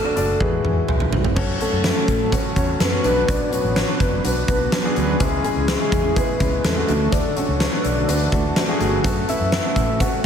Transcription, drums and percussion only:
0.17 closed hi-hat medium
0.41 kick medium
0.41 high tom medium
0.65 mid tom medium
0.88 mid tom medium
1.00 mid tom medium
1.13 floor tom medium
1.25 floor tom medium
1.36 kick loud
1.36 crash medium
1.36 cowbell medium
1.61 closed hi-hat medium
1.84 snare loud
1.84 closed hi-hat medium
1.84 cowbell medium
2.08 kick medium
2.08 closed hi-hat medium
2.32 kick medium
2.32 closed hi-hat medium
2.32 cowbell medium
2.56 kick medium
2.56 closed hi-hat medium
2.80 snare loud
2.80 closed hi-hat loud
2.80 cowbell medium
3.04 closed hi-hat medium
3.28 kick loud
3.28 closed hi-hat loud
3.28 cowbell medium
3.53 closed hi-hat medium
3.76 snare loud
3.76 closed hi-hat medium
3.76 cowbell medium
4.00 kick medium
4.00 closed hi-hat medium
4.24 closed hi-hat medium
4.24 cowbell medium
4.48 kick medium
4.48 closed hi-hat medium
4.72 snare loud
4.72 closed hi-hat medium
4.72 cowbell medium
4.96 closed hi-hat medium
5.20 kick loud
5.20 closed hi-hat medium
5.20 cowbell medium
5.44 closed hi-hat medium
5.68 snare loud
5.68 closed hi-hat medium
5.68 cowbell medium
5.92 kick medium
5.92 closed hi-hat medium
6.16 kick medium
6.16 closed hi-hat medium
6.16 cowbell medium
6.40 kick medium
6.40 closed hi-hat medium
6.64 snare loud
6.64 closed hi-hat loud
6.64 cowbell medium
6.89 closed hi-hat medium
7.12 kick loud
7.12 closed hi-hat loud
7.12 cowbell medium
7.37 closed hi-hat medium
7.60 snare loud
7.60 closed hi-hat medium
7.60 cowbell medium
7.84 closed hi-hat medium
8.09 closed hi-hat medium
8.09 cowbell medium
8.32 kick medium
8.32 closed hi-hat medium
8.56 snare loud
8.56 closed hi-hat loud
8.56 cowbell medium
8.81 closed hi-hat medium
9.04 kick loud
9.04 closed hi-hat loud
9.04 cowbell medium
9.29 closed hi-hat medium
9.52 snare loud
9.52 closed hi-hat medium
9.52 cowbell medium
9.76 kick medium
9.76 closed hi-hat medium
10.00 kick medium
10.00 closed hi-hat medium
10.00 cowbell medium

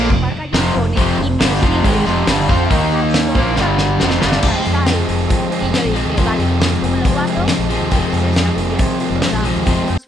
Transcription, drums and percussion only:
0.10 kick medium
0.54 snare loud
0.54 open hi-hat medium
0.65 snare soft
0.97 kick medium
0.97 open hi-hat medium
1.41 snare loud
1.41 open hi-hat medium
1.63 kick loud
1.84 kick medium
1.84 open hi-hat medium
2.27 snare loud
2.27 open hi-hat medium
2.49 kick loud
2.71 kick loud
2.71 open hi-hat medium
3.14 snare loud
3.14 open hi-hat medium
3.35 kick loud
3.56 snare medium
3.78 snare medium
4.00 snare medium
4.10 snare medium
4.22 snare medium
4.32 snare medium
4.43 kick loud
4.43 crash medium
4.65 open hi-hat soft
4.87 snare loud
4.87 open hi-hat medium
5.09 open hi-hat medium
5.30 kick loud
5.30 open hi-hat medium
5.52 open hi-hat medium
5.74 snare medium
5.74 open hi-hat medium
5.96 open hi-hat soft
6.17 kick loud
6.17 open hi-hat medium
6.40 open hi-hat soft
6.62 snare loud
6.62 open hi-hat medium
6.84 open hi-hat soft
7.05 kick loud
7.05 open hi-hat medium
7.27 open hi-hat medium
7.48 snare loud
7.48 open hi-hat medium
7.71 open hi-hat medium
7.91 kick loud
7.91 open hi-hat medium
8.14 open hi-hat soft
8.36 snare loud
8.36 open hi-hat medium
8.58 open hi-hat medium
8.79 kick loud
8.79 open hi-hat medium
9.00 open hi-hat soft
9.22 snare loud
9.22 open hi-hat medium
9.45 open hi-hat medium
9.67 kick medium
9.67 open hi-hat medium
9.88 open hi-hat soft

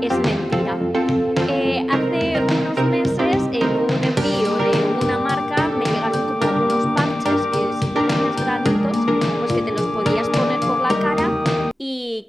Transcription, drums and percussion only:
0.24 snare loud
0.53 kick medium
1.09 kick medium
1.37 snare loud
2.21 mid tom loud
2.49 snare loud
3.05 kick medium
3.33 kick medium
3.61 snare medium
3.89 snare medium
4.03 snare medium
4.17 kick loud
4.17 closed hi-hat medium
4.17 crash medium
4.45 closed hi-hat medium
4.73 snare loud
4.73 closed hi-hat medium
5.01 kick medium
5.01 closed hi-hat medium
5.29 closed hi-hat medium
5.58 kick medium
5.58 closed hi-hat medium
5.85 snare loud
5.85 closed hi-hat medium
6.14 closed hi-hat medium
6.42 closed hi-hat medium
6.70 closed hi-hat medium
6.97 snare loud
6.97 closed hi-hat medium
7.26 closed hi-hat medium
7.53 closed hi-hat medium
7.82 kick medium
7.82 closed hi-hat medium
8.09 snare loud
8.09 closed hi-hat medium
8.38 closed hi-hat medium
8.66 kick loud
8.66 closed hi-hat medium
8.94 closed hi-hat medium
9.21 snare loud
9.21 closed hi-hat medium
9.50 kick medium
9.50 closed hi-hat medium
9.78 closed hi-hat medium
10.06 kick loud
10.06 closed hi-hat medium
10.34 snare loud
10.34 closed hi-hat medium
10.62 closed hi-hat medium
10.90 closed hi-hat medium
11.18 closed hi-hat medium
11.18 mid tom loud
11.46 snare loud
11.46 closed hi-hat medium

